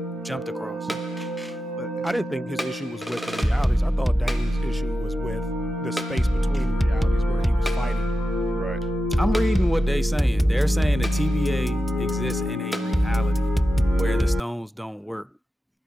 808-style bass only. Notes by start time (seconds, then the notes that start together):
3.43 D#1
3.64 D#1
4.06 D#1
6.18 D#1
6.60 C#1
6.81 D#1
7.02 D#1
7.44 D#1
9.13 D#1
9.34 A#1
9.55 D#1
10.19 G#1
10.40 G#1
10.82 G#1
12.93 G#1
13.36 F#1
13.57 F#1
13.78 F#1
14.20 F#1